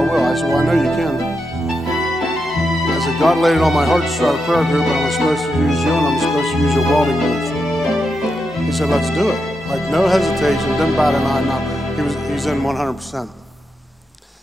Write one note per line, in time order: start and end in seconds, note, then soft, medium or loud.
0.00 1.46 E3 soft
0.00 1.37 G3 soft
0.00 1.48 B3 soft
0.00 1.37 E4 soft
0.00 1.37 E4 medium
0.00 1.68 E4 soft
0.00 1.52 G4 soft
0.00 1.33 E5 medium
0.00 1.37 G5 soft
0.00 0.34 A5 soft
0.17 0.30 E3 soft
0.17 0.30 G3 soft
0.17 0.26 B3 soft
0.17 0.25 E5 soft
0.35 0.51 G5 soft
0.50 0.79 E1 soft
0.50 0.79 E2 soft
0.50 0.68 B5 soft
0.68 1.19 A5 soft
0.85 0.98 E3 soft
0.85 0.99 G3 soft
0.85 0.93 B3 soft
0.85 0.93 E5 soft
1.19 1.33 E3 soft
1.19 1.33 G3 soft
1.19 1.28 B3 soft
1.19 1.27 E5 soft
1.19 1.37 G5 soft
1.37 1.53 F#5 soft
1.53 1.81 E2 medium
1.53 2.54 E3 soft
1.69 2.70 E4 soft
1.69 1.76 A5 medium
1.86 1.95 C4 soft
1.86 1.94 E4 soft
1.86 1.95 E4 soft
1.86 2.50 F#4 medium
1.86 1.94 A4 soft
1.86 2.87 A4 soft
1.86 2.21 B5 medium
2.05 3.04 C5 soft
2.21 2.29 C4 soft
2.21 2.29 E4 soft
2.21 2.30 E4 soft
2.21 2.29 A4 soft
2.21 2.38 A5 medium
2.21 3.21 A5 soft
2.38 3.37 E5 soft
2.38 2.54 C6 medium
2.54 2.82 E2 medium
2.54 3.53 E3 soft
2.54 2.87 E4 soft
2.54 3.04 B5 medium
2.71 3.55 E4 soft
2.86 2.95 C4 soft
2.86 2.94 E4 soft
2.86 2.95 E4 soft
2.86 3.54 G4 medium
2.86 2.95 A4 soft
2.86 3.85 A4 soft
3.05 3.55 C5 soft
3.05 3.22 A5 medium
3.21 3.30 C4 soft
3.21 3.29 E4 soft
3.21 3.29 A4 soft
3.21 3.54 G5 medium
3.21 4.19 A5 soft
3.38 3.55 E5 soft
3.54 3.81 E2 medium
3.54 4.52 E3 soft
3.54 4.21 F#4 soft
3.54 4.04 F#5 medium
3.70 4.67 D#4 soft
3.86 3.95 B3 soft
3.86 3.95 D#4 soft
3.86 3.94 F#4 soft
3.86 3.95 A4 soft
3.86 4.85 A4 soft
4.03 5.02 B4 soft
4.03 4.21 E5 medium
4.20 4.28 B3 soft
4.20 4.28 D#4 soft
4.20 4.29 F#4 soft
4.20 4.29 A4 soft
4.20 4.53 B4 medium
4.20 4.37 D#5 medium
4.20 5.19 A5 soft
4.37 5.35 D#5 soft
4.37 4.53 E5 medium
4.53 4.80 E2 medium
4.53 5.51 E3 soft
4.53 4.85 A4 medium
4.53 5.52 F#5 medium
4.69 5.53 D#4 soft
4.86 4.94 B3 soft
4.86 4.94 D#4 soft
4.86 4.94 F#4 soft
4.86 4.94 A4 soft
4.86 5.20 B4 medium
5.03 5.84 B4 soft
5.20 5.28 B3 soft
5.20 5.28 D#4 soft
5.20 5.28 F#4 soft
5.20 5.52 A4 medium
5.20 5.29 A4 soft
5.20 5.54 A5 soft
5.36 5.53 D#5 soft
5.52 5.80 E2 medium
5.52 6.52 E3 soft
5.52 5.86 G#4 medium
5.68 6.02 D4 soft
5.68 5.84 G#5 medium
5.85 5.94 B3 soft
5.85 5.94 D4 soft
5.85 5.93 E4 soft
5.85 6.20 E4 medium
5.85 5.94 B4 soft
5.85 6.84 B4 soft
5.85 6.20 A5 medium
6.03 6.67 D4 soft
6.20 6.29 B3 soft
6.20 6.29 D4 soft
6.20 6.28 E4 soft
6.20 7.52 G#4 medium
6.20 6.28 B4 soft
6.20 6.37 G#5 medium
6.20 7.19 B5 soft
6.37 7.35 D5 soft
6.37 6.53 B5 medium
6.52 6.79 E2 medium
6.52 7.51 E3 soft
6.52 7.02 G#5 medium
6.69 7.01 D4 soft
6.85 6.93 B3 soft
6.85 6.93 D4 soft
6.85 6.93 E4 soft
6.85 7.53 B4 soft
6.85 6.93 B4 soft
7.02 7.53 D4 soft
7.02 7.19 F5 medium
7.19 7.28 B3 soft
7.19 7.28 D4 soft
7.19 7.28 E4 soft
7.19 7.28 B4 soft
7.19 7.52 E5 medium
7.19 7.53 B5 soft
7.36 7.53 D5 soft
7.51 7.79 E2 medium
7.51 8.54 E3 soft
7.51 7.85 A4 medium
7.51 8.03 D5 medium
7.69 8.71 C4 soft
7.84 7.95 A3 soft
7.84 7.95 C4 soft
7.84 7.93 E4 soft
7.84 8.22 G4 soft
7.84 7.92 C5 soft
7.84 8.38 C5 soft
8.03 9.08 A4 soft
8.03 8.21 C5 medium
8.21 8.30 A3 soft
8.21 8.31 C4 soft
8.21 8.29 E4 soft
8.21 8.56 F#4 soft
8.21 8.39 B4 medium
8.21 8.29 C5 soft
8.21 9.27 C6 soft
8.39 8.55 C5 soft
8.39 8.89 C5 soft
8.55 8.84 E2 medium
8.55 9.63 E3 soft
8.55 8.90 E4 soft
8.55 9.63 E5 medium
8.72 9.66 C4 soft
8.90 8.99 A3 soft
8.90 8.99 C4 soft
8.90 8.98 E4 soft
8.90 9.28 G4 soft
8.90 8.98 C5 soft
8.90 9.46 C5 soft
9.09 9.66 A4 soft
9.27 9.36 A3 soft
9.27 9.36 C4 soft
9.27 9.36 E4 soft
9.27 9.47 A4 soft
9.27 9.36 C5 soft
9.27 9.66 C6 soft
9.47 9.66 C5 soft
9.64 12.53 E1 soft
9.64 12.53 E2 soft
9.64 13.54 E3 soft
9.64 12.54 G3 soft
9.64 12.54 B3 soft
9.64 12.53 E4 soft
9.64 12.53 G4 soft
9.64 12.53 E5 medium
9.71 13.28 G3 soft
9.78 13.30 E4 soft
9.85 13.34 B4 soft
9.92 13.37 E5 soft